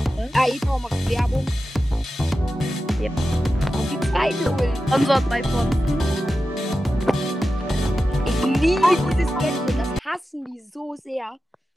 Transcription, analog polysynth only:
0, 0, Header, 1, 2, 480
1, 0, Start_track
1, 0, Key_signature, 1, "minor"
1, 0, Tempo, 566038
1, 50, Time_signature, 4, 2, 24, 8
1, 8471, End_track
2, 0, Start_track
2, 0, Title_t, "Analog polysynth"
2, 0, Program_c, 0, 90
2, 1962, Note_on_c, 0, 52, 96
2, 1966, Note_on_c, 0, 55, 87
2, 1970, Note_on_c, 0, 59, 86
2, 1975, Note_on_c, 0, 62, 86
2, 1979, Note_on_c, 0, 66, 107
2, 2660, Note_off_c, 0, 52, 0
2, 2662, Note_off_c, 0, 55, 0
2, 2664, Note_off_c, 0, 59, 0
2, 2667, Note_off_c, 0, 62, 0
2, 2669, Note_off_c, 0, 66, 0
2, 2681, Note_on_c, 0, 52, 88
2, 2686, Note_on_c, 0, 55, 81
2, 2690, Note_on_c, 0, 59, 80
2, 2693, Note_on_c, 0, 62, 79
2, 2698, Note_on_c, 0, 66, 96
2, 3860, Note_off_c, 0, 52, 0
2, 3862, Note_off_c, 0, 55, 0
2, 3864, Note_off_c, 0, 59, 0
2, 3866, Note_off_c, 0, 62, 0
2, 3868, Note_off_c, 0, 66, 0
2, 3881, Note_on_c, 0, 52, 99
2, 3886, Note_on_c, 0, 55, 87
2, 3890, Note_on_c, 0, 59, 90
2, 3893, Note_on_c, 0, 62, 90
2, 3898, Note_on_c, 0, 66, 107
2, 4580, Note_off_c, 0, 52, 0
2, 4582, Note_off_c, 0, 55, 0
2, 4584, Note_off_c, 0, 59, 0
2, 4586, Note_off_c, 0, 62, 0
2, 4588, Note_off_c, 0, 66, 0
2, 4603, Note_on_c, 0, 52, 89
2, 4606, Note_on_c, 0, 55, 82
2, 4611, Note_on_c, 0, 59, 81
2, 4615, Note_on_c, 0, 62, 84
2, 4619, Note_on_c, 0, 66, 101
2, 5780, Note_off_c, 0, 52, 0
2, 5782, Note_off_c, 0, 55, 0
2, 5784, Note_off_c, 0, 59, 0
2, 5787, Note_off_c, 0, 62, 0
2, 5789, Note_off_c, 0, 66, 0
2, 5802, Note_on_c, 0, 54, 99
2, 5807, Note_on_c, 0, 57, 87
2, 5810, Note_on_c, 0, 59, 90
2, 5815, Note_on_c, 0, 62, 88
2, 5819, Note_on_c, 0, 66, 108
2, 6500, Note_off_c, 0, 54, 0
2, 6502, Note_off_c, 0, 57, 0
2, 6504, Note_off_c, 0, 59, 0
2, 6507, Note_off_c, 0, 62, 0
2, 6509, Note_off_c, 0, 66, 0
2, 6524, Note_on_c, 0, 54, 90
2, 6528, Note_on_c, 0, 57, 83
2, 6532, Note_on_c, 0, 59, 82
2, 6536, Note_on_c, 0, 62, 83
2, 6541, Note_on_c, 0, 66, 98
2, 7701, Note_off_c, 0, 54, 0
2, 7703, Note_off_c, 0, 57, 0
2, 7705, Note_off_c, 0, 59, 0
2, 7707, Note_off_c, 0, 62, 0
2, 7710, Note_off_c, 0, 66, 0
2, 7721, Note_on_c, 0, 54, 96
2, 7725, Note_on_c, 0, 57, 92
2, 7730, Note_on_c, 0, 59, 92
2, 7734, Note_on_c, 0, 62, 89
2, 7739, Note_on_c, 0, 66, 107
2, 8419, Note_off_c, 0, 54, 0
2, 8422, Note_off_c, 0, 57, 0
2, 8424, Note_off_c, 0, 59, 0
2, 8426, Note_off_c, 0, 62, 0
2, 8429, Note_off_c, 0, 66, 0
2, 8443, Note_on_c, 0, 54, 91
2, 8471, Note_off_c, 0, 54, 0
2, 8471, End_track
0, 0, End_of_file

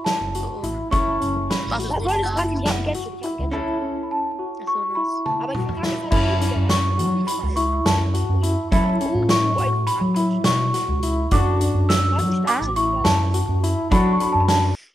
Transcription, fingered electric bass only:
0, 0, Header, 1, 2, 480
1, 0, Start_track
1, 0, Key_signature, 3, "minor"
1, 0, Tempo, 577478
1, 765, Time_signature, 9, 3, 24, 8
1, 12261, End_track
2, 0, Start_track
2, 0, Title_t, "Fingered electric bass"
2, 0, Program_c, 0, 33
2, 171, Note_on_c, 0, 30, 82
2, 365, Note_off_c, 0, 30, 0
2, 525, Note_on_c, 0, 33, 88
2, 624, Note_off_c, 0, 33, 0
2, 773, Note_on_c, 0, 30, 89
2, 966, Note_off_c, 0, 30, 0
2, 1015, Note_on_c, 0, 30, 79
2, 1208, Note_off_c, 0, 30, 0
2, 1387, Note_on_c, 0, 33, 74
2, 1575, Note_off_c, 0, 33, 0
2, 1625, Note_on_c, 0, 30, 71
2, 2404, Note_off_c, 0, 30, 0
2, 2818, Note_on_c, 0, 37, 74
2, 2911, Note_off_c, 0, 37, 0
2, 5089, Note_on_c, 0, 42, 92
2, 5384, Note_off_c, 0, 42, 0
2, 5451, Note_on_c, 0, 42, 79
2, 5811, Note_on_c, 0, 54, 84
2, 5824, Note_off_c, 0, 42, 0
2, 6007, Note_off_c, 0, 54, 0
2, 6175, Note_on_c, 0, 37, 70
2, 6467, Note_off_c, 0, 37, 0
2, 6528, Note_on_c, 0, 42, 88
2, 6824, Note_off_c, 0, 42, 0
2, 6892, Note_on_c, 0, 42, 73
2, 7087, Note_off_c, 0, 42, 0
2, 7249, Note_on_c, 0, 54, 83
2, 7445, Note_off_c, 0, 54, 0
2, 7602, Note_on_c, 0, 45, 73
2, 7900, Note_off_c, 0, 45, 0
2, 7964, Note_on_c, 0, 45, 81
2, 8163, Note_off_c, 0, 45, 0
2, 8321, Note_on_c, 0, 54, 66
2, 8619, Note_off_c, 0, 54, 0
2, 8685, Note_on_c, 0, 47, 94
2, 8883, Note_off_c, 0, 47, 0
2, 9046, Note_on_c, 0, 37, 93
2, 9342, Note_off_c, 0, 37, 0
2, 9407, Note_on_c, 0, 42, 91
2, 9702, Note_off_c, 0, 42, 0
2, 9761, Note_on_c, 0, 42, 88
2, 10128, Note_on_c, 0, 54, 81
2, 10140, Note_off_c, 0, 42, 0
2, 10324, Note_off_c, 0, 54, 0
2, 10483, Note_on_c, 0, 33, 76
2, 10780, Note_off_c, 0, 33, 0
2, 10846, Note_on_c, 0, 42, 83
2, 11141, Note_off_c, 0, 42, 0
2, 11206, Note_on_c, 0, 42, 77
2, 11403, Note_off_c, 0, 42, 0
2, 11567, Note_on_c, 0, 54, 80
2, 11763, Note_off_c, 0, 54, 0
2, 11923, Note_on_c, 0, 42, 72
2, 12218, Note_off_c, 0, 42, 0
2, 12261, End_track
0, 0, End_of_file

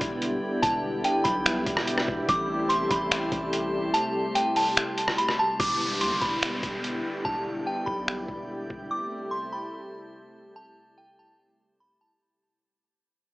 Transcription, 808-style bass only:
0, 0, Header, 1, 2, 480
1, 0, Start_track
1, 0, Key_signature, 0, "minor"
1, 0, Tempo, 413793
1, 732, Time_signature, 4, 2, 24, 8
1, 15464, End_track
2, 0, Start_track
2, 0, Title_t, "808-style bass"
2, 0, Program_c, 0, 38
2, 10, Note_on_c, 0, 28, 101
2, 472, Note_off_c, 0, 28, 0
2, 730, Note_on_c, 0, 28, 112
2, 1192, Note_off_c, 0, 28, 0
2, 1451, Note_on_c, 0, 35, 100
2, 1912, Note_off_c, 0, 35, 0
2, 1931, Note_on_c, 0, 28, 103
2, 2392, Note_off_c, 0, 28, 0
2, 2414, Note_on_c, 0, 28, 104
2, 2643, Note_off_c, 0, 28, 0
2, 2652, Note_on_c, 0, 33, 118
2, 3343, Note_off_c, 0, 33, 0
2, 3372, Note_on_c, 0, 33, 102
2, 3833, Note_off_c, 0, 33, 0
2, 3851, Note_on_c, 0, 33, 105
2, 4542, Note_off_c, 0, 33, 0
2, 6492, Note_on_c, 0, 28, 114
2, 6971, Note_on_c, 0, 40, 102
2, 6988, Note_off_c, 0, 28, 0
2, 7091, Note_on_c, 0, 28, 98
2, 7108, Note_off_c, 0, 40, 0
2, 7205, Note_off_c, 0, 28, 0
2, 7212, Note_on_c, 0, 28, 98
2, 7673, Note_off_c, 0, 28, 0
2, 7692, Note_on_c, 0, 28, 101
2, 8152, Note_off_c, 0, 28, 0
2, 8411, Note_on_c, 0, 28, 108
2, 8872, Note_off_c, 0, 28, 0
2, 9131, Note_on_c, 0, 35, 101
2, 9592, Note_off_c, 0, 35, 0
2, 9611, Note_on_c, 0, 28, 102
2, 10072, Note_off_c, 0, 28, 0
2, 10093, Note_on_c, 0, 28, 103
2, 10323, Note_off_c, 0, 28, 0
2, 15464, End_track
0, 0, End_of_file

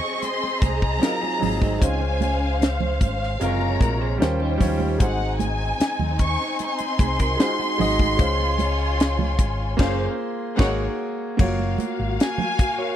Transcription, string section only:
0, 0, Header, 1, 2, 480
1, 0, Start_track
1, 0, Tempo, 797872
1, 1093, Time_signature, 4, 2, 24, 8
1, 7792, End_track
2, 0, Start_track
2, 0, Title_t, "String section"
2, 0, Program_c, 0, 48
2, 0, Note_on_c, 0, 60, 77
2, 0, Note_on_c, 0, 68, 74
2, 0, Note_on_c, 0, 75, 79
2, 1068, Note_off_c, 0, 60, 0
2, 1068, Note_off_c, 0, 75, 0
2, 1070, Note_off_c, 0, 68, 0
2, 1083, Note_on_c, 0, 77, 84
2, 1084, Note_on_c, 0, 61, 74
2, 1084, Note_on_c, 0, 72, 76
2, 2028, Note_off_c, 0, 77, 0
2, 2029, Note_off_c, 0, 61, 0
2, 2029, Note_off_c, 0, 72, 0
2, 2056, Note_on_c, 0, 82, 80
2, 2058, Note_on_c, 0, 65, 76
2, 2060, Note_on_c, 0, 73, 67
2, 2525, Note_off_c, 0, 82, 0
2, 2526, Note_off_c, 0, 65, 0
2, 2527, Note_off_c, 0, 73, 0
2, 2528, Note_on_c, 0, 79, 73
2, 2529, Note_on_c, 0, 61, 72
2, 2530, Note_on_c, 0, 72, 71
2, 3001, Note_off_c, 0, 61, 0
2, 3001, Note_off_c, 0, 72, 0
2, 3001, Note_off_c, 0, 79, 0
2, 3005, Note_on_c, 0, 60, 76
2, 3006, Note_on_c, 0, 80, 85
2, 3010, Note_on_c, 0, 63, 74
2, 4904, Note_off_c, 0, 60, 0
2, 4905, Note_off_c, 0, 80, 0
2, 4907, Note_off_c, 0, 63, 0
2, 4925, Note_on_c, 0, 65, 81
2, 4927, Note_on_c, 0, 73, 76
2, 4927, Note_on_c, 0, 80, 85
2, 5870, Note_off_c, 0, 65, 0
2, 5870, Note_off_c, 0, 80, 0
2, 5871, Note_off_c, 0, 73, 0
2, 5889, Note_on_c, 0, 61, 93
2, 5889, Note_on_c, 0, 77, 92
2, 5892, Note_on_c, 0, 72, 101
2, 6053, Note_off_c, 0, 77, 0
2, 6054, Note_off_c, 0, 61, 0
2, 6055, Note_off_c, 0, 72, 0
2, 6364, Note_on_c, 0, 63, 96
2, 6364, Note_on_c, 0, 78, 98
2, 6366, Note_on_c, 0, 73, 93
2, 6531, Note_off_c, 0, 63, 0
2, 6531, Note_off_c, 0, 78, 0
2, 6532, Note_off_c, 0, 73, 0
2, 6845, Note_on_c, 0, 77, 88
2, 6848, Note_on_c, 0, 66, 80
2, 7792, Note_off_c, 0, 66, 0
2, 7792, Note_off_c, 0, 77, 0
2, 7792, End_track
0, 0, End_of_file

